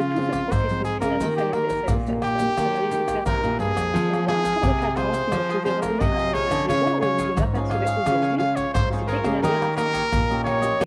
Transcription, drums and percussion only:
0.01 pandeiro, maracas
0.16 pandeiro
0.33 pandeiro, tamborim, maracas, surdo
0.52 pandeiro, tamborim, maracas, surdo
0.69 pandeiro, maracas
0.85 pandeiro, maracas
1.02 pandeiro, tamborim, maracas, surdo
1.20 pandeiro, maracas, surdo
1.38 pandeiro, tamborim, maracas
1.53 pandeiro, tamborim
1.70 pandeiro, maracas, surdo
1.88 pandeiro, tamborim, maracas, surdo
2.07 pandeiro, maracas
2.22 pandeiro, tamborim, surdo
2.39 pandeiro, maracas
2.57 pandeiro, tamborim, maracas, surdo
2.75 pandeiro, maracas
2.91 pandeiro, maracas
3.08 pandeiro, tamborim, maracas, surdo
3.26 pandeiro, tamborim, maracas, surdo
3.43 pandeiro, maracas
3.60 pandeiro
3.77 pandeiro, tamborim, maracas, surdo
3.96 pandeiro, maracas, surdo
4.14 pandeiro, tamborim, maracas
4.28 pandeiro, tamborim
4.45 pandeiro, maracas, surdo
4.63 pandeiro, tamborim, maracas, surdo
4.82 pandeiro, maracas
4.97 pandeiro, tamborim, surdo
5.14 pandeiro, maracas
5.32 pandeiro, tamborim, maracas, surdo
5.50 pandeiro, maracas
5.66 pandeiro
5.83 pandeiro, tamborim, maracas, surdo
6.01 pandeiro, tamborim, maracas, surdo
6.19 pandeiro, maracas
6.35 pandeiro, surdo
6.51 pandeiro, tamborim, maracas, surdo
6.70 pandeiro, maracas, surdo
6.87 pandeiro, tamborim, maracas
7.03 pandeiro, tamborim
7.18 pandeiro, maracas, surdo
7.37 pandeiro, tamborim, maracas, surdo
7.55 pandeiro, maracas
7.71 pandeiro, tamborim, surdo
7.87 pandeiro, maracas
8.06 pandeiro, tamborim, maracas, surdo
8.24 pandeiro, maracas
8.40 pandeiro
8.57 pandeiro, tamborim, maracas, surdo
8.75 pandeiro, tamborim, maracas, surdo
8.93 pandeiro, maracas
9.08 pandeiro
9.24 pandeiro, tamborim, maracas, surdo
9.44 pandeiro, maracas, surdo
9.62 pandeiro, tamborim, maracas
9.78 pandeiro, tamborim, maracas
9.94 pandeiro, maracas, surdo
10.13 pandeiro, tamborim, maracas, surdo
10.31 pandeiro, maracas
10.47 pandeiro, tamborim, surdo
10.63 pandeiro, maracas

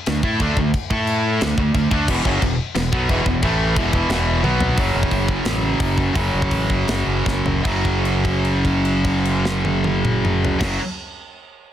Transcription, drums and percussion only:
0.06 snare, china
0.23 kick
0.40 kick, china
0.57 kick
0.74 kick, china
0.91 kick
1.07 china
1.41 snare, china
1.58 kick
1.75 kick, china
1.91 kick
2.08 kick, china, crash
2.25 kick
2.42 kick, china
2.75 snare, china
2.93 kick
3.09 kick, china
3.26 kick
3.42 kick, china
3.76 kick, china
3.93 kick
4.10 snare, china
4.44 high tom
4.61 floor tom
4.78 kick, open hi-hat
5.03 kick
5.11 kick, open hi-hat
5.28 kick
5.45 snare, open hi-hat
5.80 kick, open hi-hat
5.98 kick
6.15 kick, open hi-hat
6.42 kick
6.51 kick, open hi-hat
6.70 kick
6.88 snare, open hi-hat
7.26 kick, snare
7.46 floor tom
7.65 kick, crash
7.85 kick, crash
8.05 crash
8.25 kick, crash
8.45 crash
8.65 kick, crash
8.85 crash
9.04 kick, crash
9.25 crash
9.45 snare
9.65 high tom
9.84 high tom
10.05 mid tom
10.25 mid tom
10.45 floor tom
10.61 kick, snare, crash

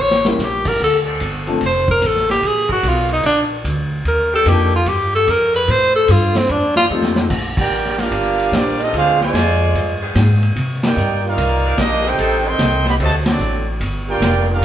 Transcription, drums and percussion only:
0.11 snare
0.25 snare
0.39 snare, hi-hat pedal
0.65 kick, crash
1.20 hi-hat pedal, ride
1.47 ride
1.61 ride
1.88 kick
2.02 hi-hat pedal, ride
2.16 snare
2.29 snare, ride
2.43 ride
2.69 kick
2.83 hi-hat pedal, ride
3.09 ride
3.23 ride
3.65 hi-hat pedal, ride
4.05 ride
4.46 hi-hat pedal, ride
4.86 ride
5.28 hi-hat pedal, ride
5.54 ride
5.68 ride
6.08 hi-hat pedal, ride
6.35 snare, ride
6.49 ride
6.76 snare
6.89 hi-hat pedal
7.02 snare
7.16 snare
7.30 kick, crash
7.57 kick, crash
7.72 hi-hat pedal
7.85 snare
7.98 snare, ride
8.12 ride
8.39 ride
8.53 snare, hi-hat pedal, ride
8.80 ride
8.94 ride
9.21 snare
9.35 snare, hi-hat pedal, ride
9.75 ride
10.15 snare, hi-hat pedal, ride
10.43 ride
10.56 ride
10.83 snare, ride
10.97 hi-hat pedal
11.38 ride
11.78 snare, hi-hat pedal, ride
12.05 ride
12.19 ride
12.59 snare, hi-hat pedal, ride
12.85 snare
13.00 ride
13.26 snare, ride
13.40 hi-hat pedal
13.81 ride
14.22 snare, hi-hat pedal, ride

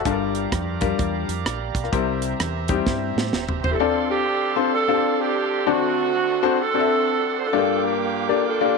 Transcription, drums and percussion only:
0.05 kick, closed hi-hat
0.35 closed hi-hat
0.52 kick, cross-stick, closed hi-hat
0.81 kick, closed hi-hat
0.99 kick, closed hi-hat
1.29 closed hi-hat
1.46 cross-stick, closed hi-hat
1.75 kick, closed hi-hat
1.84 cross-stick
1.93 kick, closed hi-hat
2.22 closed hi-hat
2.40 cross-stick, closed hi-hat
2.68 kick, closed hi-hat
2.86 kick, snare
3.18 snare
3.33 snare
3.49 floor tom
3.64 floor tom

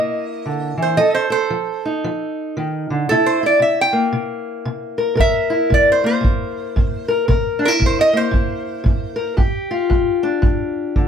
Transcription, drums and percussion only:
5.20 kick
5.72 kick
6.25 kick
6.77 kick
7.29 kick
7.82 kick
8.34 kick
8.86 kick
9.38 kick
9.91 kick
10.43 kick
10.96 kick

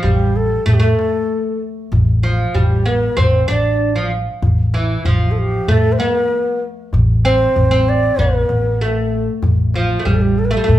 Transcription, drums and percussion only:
0.04 darbuka dum
0.67 darbuka dum
0.99 darbuka tek
1.61 darbuka ka
1.93 darbuka dum
2.08 darbuka ka
2.23 darbuka tek
2.55 darbuka dum
2.87 darbuka ka
3.18 darbuka dum
3.34 darbuka ka
3.49 darbuka tek
3.65 darbuka ka
3.80 darbuka ka
4.42 darbuka dum
4.58 darbuka ka
4.74 darbuka tek
5.05 darbuka dum
5.37 darbuka ka
5.68 darbuka dum
5.83 darbuka ka
5.99 darbuka tek
6.15 darbuka ka
6.31 darbuka ka
6.46 darbuka ka
6.62 darbuka ka
6.93 darbuka dum
7.09 darbuka ka
7.25 darbuka tek
7.56 darbuka dum
7.87 darbuka ka
8.18 darbuka dum
8.34 darbuka ka
8.49 darbuka tek
8.65 darbuka ka
9.42 darbuka dum
9.59 darbuka ka
9.74 darbuka tek
10.06 darbuka dum
10.37 darbuka ka
10.68 darbuka dum

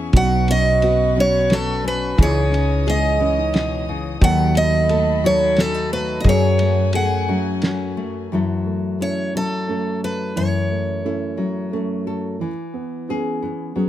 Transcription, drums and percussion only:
0.13 kick, ride
0.48 ride
0.82 ride
1.50 snare, ride
2.18 kick, ride
2.54 ride
2.88 ride
3.54 snare, ride
4.21 kick, ride
4.55 ride
4.89 ride
5.57 snare, ride
6.24 kick, ride
6.59 ride
6.93 ride
7.62 snare, ride

